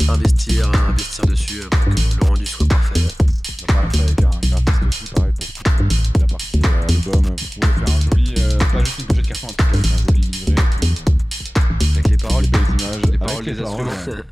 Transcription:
0.00 fm bass D2, open hi-hat
0.14 closed hi-hat
0.25 fm bass B1, kick, closed hi-hat
0.39 closed hi-hat
0.49 fm bass B1, open hi-hat
0.64 closed hi-hat
0.74 kick, clap, closed hi-hat
0.88 fm bass B1
0.99 open hi-hat
1.13 closed hi-hat
1.23 fm bass C2, kick, closed hi-hat
1.37 closed hi-hat
1.48 open hi-hat
1.62 closed hi-hat
1.72 kick, clap, closed hi-hat
1.87 fm bass G2
1.97 fm bass A1, open hi-hat
2.11 closed hi-hat
2.21 kick, closed hi-hat
2.36 closed hi-hat
2.46 open hi-hat
2.60 fm bass D2, closed hi-hat
2.71 kick, clap, closed hi-hat
2.95 fm bass E2, open hi-hat
3.10 closed hi-hat
3.20 fm bass D2, kick, closed hi-hat
3.44 open hi-hat
3.59 closed hi-hat
3.69 kick, clap, closed hi-hat
3.83 fm bass A1
3.94 fm bass D2, open hi-hat
4.08 closed hi-hat
4.18 fm bass B1, kick, closed hi-hat
4.32 closed hi-hat
4.43 fm bass B1, open hi-hat
4.57 closed hi-hat
4.67 kick, clap, closed hi-hat
4.82 fm bass B1
4.92 open hi-hat
5.06 closed hi-hat
5.17 fm bass C2, kick, closed hi-hat
5.41 open hi-hat
5.55 closed hi-hat
5.66 kick, clap, closed hi-hat
5.80 fm bass G2
5.90 fm bass A1, open hi-hat
6.05 closed hi-hat
6.15 kick, closed hi-hat
6.29 closed hi-hat
6.39 open hi-hat
6.54 fm bass D2, closed hi-hat
6.64 kick, clap, closed hi-hat
6.89 fm bass E2, open hi-hat
7.03 closed hi-hat
7.13 fm bass D2, kick, closed hi-hat
7.38 open hi-hat
7.52 closed hi-hat
7.62 kick, clap, closed hi-hat
7.77 fm bass A1
7.87 fm bass D2, open hi-hat
8.01 closed hi-hat
8.12 fm bass B1, kick, closed hi-hat
8.26 closed hi-hat
8.36 fm bass B1, open hi-hat
8.50 closed hi-hat
8.61 kick, clap, closed hi-hat
8.75 fm bass B1
8.85 open hi-hat
9.00 closed hi-hat
9.10 fm bass C2, kick, closed hi-hat
9.24 closed hi-hat
9.35 open hi-hat
9.49 closed hi-hat
9.59 kick, clap, closed hi-hat
9.73 fm bass G2, open hi-hat
9.84 fm bass A1, open hi-hat
9.98 closed hi-hat
10.08 kick, closed hi-hat
10.23 closed hi-hat
10.33 open hi-hat
10.47 fm bass D2, closed hi-hat
10.58 kick, clap, closed hi-hat
10.72 closed hi-hat
10.82 fm bass E2, open hi-hat
10.96 closed hi-hat
11.07 fm bass D2, kick, closed hi-hat
11.31 open hi-hat
11.46 closed hi-hat
11.56 kick, clap, closed hi-hat
11.70 fm bass A1
11.80 fm bass D2, open hi-hat
11.95 closed hi-hat
12.05 fm bass B1, kick, closed hi-hat
12.19 closed hi-hat
12.30 fm bass B1, open hi-hat
12.44 closed hi-hat
12.54 kick, clap, closed hi-hat
12.69 fm bass B1
12.79 open hi-hat
12.93 closed hi-hat
13.03 fm bass C2, kick, closed hi-hat
13.28 open hi-hat

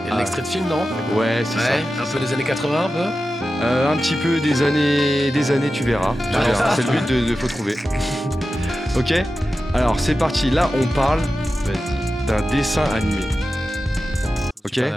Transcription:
Already playing: tine electric piano F2 G#3 C4 D#4 G4, tenor saxophone F4
0.65 tenor saxophone D#4
0.90 tine electric piano A#2 G#3 C4 D4 F4, tenor saxophone D4
2.87 tenor saxophone F4
3.40 tine electric piano F2 G#3 C4 D#4 G5, tenor saxophone G#4
3.98 tenor saxophone A#4
4.53 tenor saxophone C5
4.99 tenor saxophone C5
5.34 tine electric piano A#2 G#3 C4 C#4 F4, tenor saxophone A#4
5.43 tine electric piano D4
6.20 tenor saxophone F4
6.65 tenor saxophone D4
7.84 fingered electric bass F1, tine electric piano G#3 C4 D#4 G4, kick, closed hi-hat
8.14 closed hi-hat
8.31 fingered electric bass F1, closed hi-hat
8.41 tenor saxophone G#4, muted fingered electric bass stroke, snare, closed hi-hat
8.58 fingered electric bass F2
8.69 tenor saxophone F4, closed hi-hat
8.86 fingered electric bass C2, kick, closed hi-hat
8.97 fingered electric bass F1, closed hi-hat
9.18 tenor saxophone G4
9.25 tenor saxophone F4, closed hi-hat
9.38 fingered electric bass G#1, tenor saxophone D#4, kick
9.42 closed hi-hat
9.46 tenor saxophone F4
9.53 tenor saxophone D#4, snare, closed hi-hat
9.70 fingered electric bass F1, kick
9.79 fingered electric bass A#1, tine electric piano G#3 C4 D4 F4, tenor saxophone D4, kick, closed hi-hat
9.98 fingered electric bass F1, closed hi-hat
10.08 fingered electric bass A#1, closed hi-hat
10.35 kick, closed hi-hat
10.53 fingered electric bass A#1, kick, closed hi-hat
10.64 snare, closed hi-hat
10.81 fingered electric bass A#2
10.91 kick, closed hi-hat
11.08 fingered electric bass A#1, kick, closed hi-hat
11.19 fingered electric bass A#1, closed hi-hat
11.47 kick, closed hi-hat
11.64 fingered electric bass G#1, closed hi-hat
11.75 tenor saxophone F4, snare, closed hi-hat
11.91 fingered electric bass C2
12.02 fingered electric bass A#1, closed hi-hat
12.19 fingered electric bass C2, closed hi-hat
12.29 fingered electric bass F1, tine electric piano G#3 C4 D#4 G5, tenor saxophone G#4, kick, closed hi-hat
12.58 closed hi-hat
12.74 fingered electric bass F1, closed hi-hat
12.85 tenor saxophone A#4, muted fingered electric bass stroke, snare, closed hi-hat
13.03 fingered electric bass F2
13.13 closed hi-hat
13.30 fingered electric bass C2, kick, closed hi-hat
13.41 fingered electric bass F1, tenor saxophone C5, closed hi-hat
13.69 closed hi-hat
13.86 fingered electric bass G#1, tenor saxophone C5, kick, closed hi-hat
13.97 snare, closed hi-hat
14.14 fingered electric bass F1, kick
14.23 fingered electric bass A#1, tine electric piano G#3 C4 D4 F4, tenor saxophone G#4, kick, closed hi-hat
14.41 fingered electric bass F1, closed hi-hat

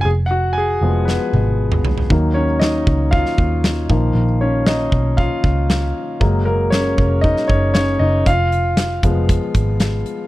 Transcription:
0.01 picked electric bass F1, grand piano G#5
0.05 grand piano G#4
0.26 grand piano F#5
0.31 grand piano F#4
0.53 grand piano G#5
0.58 grand piano G#4
0.81 picked electric bass F1, grand piano F3 G#3 B3
1.05 grand piano B3 B4, snare
1.33 picked electric bass G#1, high tom
1.72 mid tom
1.85 floor tom
1.98 floor tom
2.10 picked electric bass D#2, grand piano D#3 F#3 A#3, kick
2.34 grand piano C#4 C#5
2.60 grand piano D#4 D#5, snare
2.87 picked electric bass C#2, kick
3.11 grand piano F4 F5, kick
3.26 snare
3.38 picked electric bass D#2, kick
3.64 snare
3.89 picked electric bass A#1, grand piano D#3 F3 A#3, kick
4.14 picked electric bass A#1
4.41 grand piano C#4 C#5
4.66 grand piano D#4 D#5, snare
4.92 picked electric bass B1, kick
5.17 grand piano F4 F5, kick
5.44 picked electric bass C#2, kick
5.70 snare
6.20 picked electric bass F#1, grand piano F#3 G#3 A#3, kick
6.45 grand piano A#3 A#4
6.70 grand piano C#4 C#5, snare
6.98 picked electric bass F1, kick
7.21 grand piano D#4 D#5, kick
7.37 snare
7.48 picked electric bass F#1, grand piano C#4 C#5, kick
7.74 grand piano C#4 C#5, snare
7.99 picked electric bass F#1, grand piano D#4 D#5
8.26 picked electric bass F1, grand piano F4 F5, kick, closed hi-hat
8.52 closed hi-hat
8.77 snare, closed hi-hat
9.03 picked electric bass F1, grand piano F3 G#3 B3, kick, closed hi-hat
9.29 kick, closed hi-hat
9.55 picked electric bass G#1, kick, closed hi-hat
9.80 snare, closed hi-hat
10.06 closed hi-hat

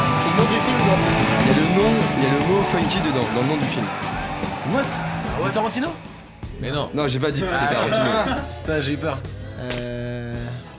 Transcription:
Already playing: overdriven electric guitar G2 D3 G3 B3 D4, glockenspiel D6
0.00 picked electric bass G1, overdriven electric guitar G2 D3 G3 B3 D4 G4, glockenspiel B5
0.17 picked electric bass G1, overdriven electric guitar G2 D3 G3 B3 D4 G4, clap, open hi-hat
0.37 picked electric bass G1, overdriven electric guitar G2 D3 G3 B3 D4 G4, kick, snare, clap
0.41 overdriven electric guitar G2 D3 G3 B3 D4
0.58 picked electric bass G1, overdriven electric guitar G2 D3 G3 B3 D4 G4, open hi-hat
0.62 overdriven electric guitar G3 B3
0.78 picked electric bass A1, overdriven electric guitar A2 E3 G3 C#4 E4 G4, glockenspiel A5, kick
0.89 kick
0.99 picked electric bass A2, overdriven electric guitar A2 E3 G3 C#4 E4 G4
1.10 kick
1.19 picked electric bass A2, overdriven electric guitar A2 E3 G3 C#4 E4 G4, kick, clap
1.40 picked electric bass C#2, overdriven electric guitar A2 E3 G3 C#4 E4 G4, kick
1.51 snare
1.60 picked electric bass D2, overdriven electric guitar D3 F#3 A3 D4 F#4, kick, closed hi-hat
1.80 picked electric bass D2, overdriven electric guitar D3 F#3 A3 D4 F#4, closed hi-hat
2.00 picked electric bass D2, overdriven electric guitar D3 F#3 A3 D4 F#4, kick, snare, closed hi-hat
2.19 picked electric bass D2, overdriven electric guitar D3 F#3 A3 D4 F#4, closed hi-hat
2.40 picked electric bass D2, overdriven electric guitar D3 F#3 A3 D4 F#4, kick, closed hi-hat
2.59 picked electric bass D2, overdriven electric guitar D3 F#3 A3 D4 F#4, closed hi-hat
2.80 picked electric bass A1, overdriven electric guitar D3 F#3 A3 D4 F#4, kick, snare, closed hi-hat
3.00 picked electric bass G1, overdriven electric guitar G2 D3 G3 B3 D4 G4, closed hi-hat
3.20 overdriven electric guitar G2 D3 G3 B3 D4 G4, picked electric bass G2, kick, closed hi-hat
3.39 picked electric bass G1, overdriven electric guitar G2 D3 G3 B3 D4 G4, closed hi-hat
3.60 picked electric bass E2, overdriven electric guitar G2 D3 G3 B3 D4 G4, kick, snare, closed hi-hat
3.79 picked electric bass G1, overdriven electric guitar G2 D3 G3 B3 D4 G4, closed hi-hat
4.01 picked electric bass E1, overdriven electric guitar G2 D3 G3 B3 D4 G4, kick, closed hi-hat
4.20 picked electric bass G1, overdriven electric guitar G2 D3 G3 B3 D4 G4, closed hi-hat
4.43 picked electric bass G1, overdriven electric guitar G2 D3 G3 B3 D4 G4, kick, snare, closed hi-hat
4.62 picked electric bass G#1, overdriven electric guitar G2 D3 G3 B3 D4 G4, closed hi-hat
4.74 snare
4.84 picked electric bass A1, overdriven electric guitar A2 E3 G3 C#4 E4 G4, kick, closed hi-hat
5.02 picked electric bass A1, overdriven electric guitar A2 E3 G3 C#4 E4 G4, closed hi-hat
5.23 picked electric bass A1, overdriven electric guitar A2 E3 G3 C#4 E4 G4, kick, snare, closed hi-hat
5.43 picked electric bass A1, overdriven electric guitar A2 E3 G3 C#4 E4 G4, closed hi-hat
5.64 picked electric bass A1, overdriven electric guitar A2 E3 G3 C#4 E4 G4, kick, closed hi-hat
5.84 picked electric bass A1, overdriven electric guitar A2 E3 G3 C#4 E4 G4, closed hi-hat
6.05 picked electric bass A1, overdriven electric guitar A2 E3 G3 C#4 E4 G4, kick, snare, closed hi-hat
6.25 overdriven electric guitar A2 E3 G3 C#4 E4 G4, closed hi-hat
6.44 picked electric bass G1, overdriven electric guitar G2 D3 G3 B3 D4 G4, kick, closed hi-hat
6.64 picked electric bass G1, overdriven electric guitar G2 D3 G3 B3 D4 G4, closed hi-hat
6.85 picked electric bass E2, overdriven electric guitar G2 D3 G3 B3 D4 G4, kick, snare, closed hi-hat
7.04 picked electric bass G1, overdriven electric guitar G2 D3 G3 B3 D4 G4, closed hi-hat
7.25 picked electric bass E1, overdriven electric guitar G2 D3 G3 B3 D4 G4, kick, closed hi-hat
7.45 picked electric bass G1, overdriven electric guitar G2 D3 G3 B3 D4 G4, closed hi-hat
7.65 picked electric bass G1, overdriven electric guitar G2 D3 G3 B3 D4 G4, kick, snare
7.76 high tom
7.86 picked electric bass G1, overdriven electric guitar G2 D3 G3 B3 D4 G4, mid tom
7.97 floor tom

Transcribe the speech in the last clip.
C'est le nom du film dans. Il y a le nom. Il y a le mot funky dedans, dans le nom du film. What? Le Tarantino? Mais non. Non, j'ai pas dit que c'était Ah, Tarantino. Putain, j'ai eu peur. Euh.